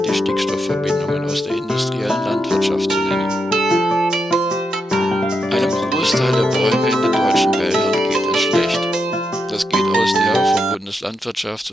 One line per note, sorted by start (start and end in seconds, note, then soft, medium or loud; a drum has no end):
0.00 0.13 F3 medium
0.00 0.80 F4 medium
0.00 1.10 G4 medium
0.00 0.89 A4 medium
0.07 1.34 G2 medium
0.07 shaker medium
0.28 1.47 C5 medium
0.48 1.59 D5 medium
0.48 shaker medium
0.58 shaker soft
0.68 1.07 D3 medium
0.68 shaker soft
0.88 2.21 A4 medium
0.88 shaker medium
0.98 shaker soft
1.08 1.34 D3 medium
1.29 shaker medium
1.39 shaker soft
1.50 2.16 F4 medium
1.50 shaker soft
1.70 2.54 C3 medium
1.70 3.50 C4 medium
1.70 shaker soft
1.80 shaker soft
2.00 shaker soft
2.09 3.77 D4 medium
2.09 3.66 E4 medium
2.09 shaker soft
2.30 3.82 F4 medium
2.50 3.75 G2 medium
2.50 shaker medium
2.60 shaker soft
2.90 3.52 A#4 medium
2.90 3.77 A5 medium
2.90 shaker medium
3.10 3.75 G3 medium
3.10 shaker soft
3.30 shaker medium
3.51 4.83 A4 medium
3.51 4.07 A4 loud
3.70 4.95 F3 medium
3.70 shaker medium
3.90 5.02 D5 medium
3.90 shaker soft
4.11 4.32 D5 medium
4.11 shaker medium
4.30 5.38 F4 medium
4.30 4.73 C5 medium
4.30 shaker soft
4.41 shaker soft
4.50 5.92 G4 medium
4.50 shaker medium
4.71 4.78 A4 medium
4.71 shaker soft
4.90 6.16 G2 medium
4.90 5.29 A#4 medium
4.90 5.11 G5 medium
4.90 shaker medium
5.01 5.89 A5 medium
5.01 shaker soft
5.11 6.04 G5 medium
5.22 5.59 F5 medium
5.30 5.52 E5 medium
5.30 shaker medium
5.40 5.62 D5 medium
5.40 shaker soft
5.50 6.16 G3 medium
5.50 6.56 E5 medium
5.50 shaker soft
5.62 5.82 D5 medium
5.70 5.92 C5 medium
5.70 shaker medium
5.82 6.13 D5 medium
5.92 6.10 C5 medium
5.92 6.23 C5 medium
6.03 6.32 A#4 medium
6.11 7.36 C3 medium
6.11 6.17 D5 medium
6.11 7.24 D5 medium
6.11 shaker medium
6.24 7.42 C5 medium
6.31 6.70 A#4 medium
6.31 6.51 E5 medium
6.31 shaker soft
6.43 6.63 A4 medium
6.51 6.73 G4 medium
6.51 6.71 D5 medium
6.51 shaker medium
6.64 6.83 A4 medium
6.71 8.53 C4 medium
6.71 6.93 G4 medium
6.71 6.92 C5 medium
6.71 shaker soft
6.81 7.74 A4 medium
6.81 shaker soft
6.90 8.35 G4 medium
6.90 7.12 E5 medium
6.90 shaker medium
7.04 8.53 F4 medium
7.12 8.59 E4 medium
7.12 7.50 G5 medium
7.12 shaker soft
7.24 8.92 D4 medium
7.30 shaker medium
7.34 8.57 G2 medium
7.53 7.58 F5 medium
7.71 8.33 A4 medium
7.71 7.92 E5 medium
7.71 shaker medium
7.91 8.57 G3 medium
7.91 8.13 D5 medium
7.91 shaker soft
8.11 8.33 C5 medium
8.11 shaker medium
8.33 9.65 A4 medium
8.33 8.52 D5 medium
8.51 9.78 F3 medium
8.51 9.12 F4 medium
8.51 shaker medium
8.55 8.72 E5 medium
8.71 9.84 D5 medium
8.71 8.93 D5 medium
8.71 shaker soft
8.93 9.49 C5 medium
8.93 shaker medium
9.12 10.64 F4 medium
9.12 shaker soft
9.23 shaker soft
9.33 10.74 G4 medium
9.33 shaker medium
9.54 shaker soft
9.73 10.74 G2 medium
9.73 9.94 C6 medium
9.73 shaker medium
9.94 10.14 A#5 medium
10.13 10.74 A4 medium
10.13 10.33 A5 medium
10.13 shaker medium
10.34 10.74 G3 medium
10.34 10.55 G5 loud
10.34 shaker soft
10.53 10.74 F5 loud
10.53 shaker medium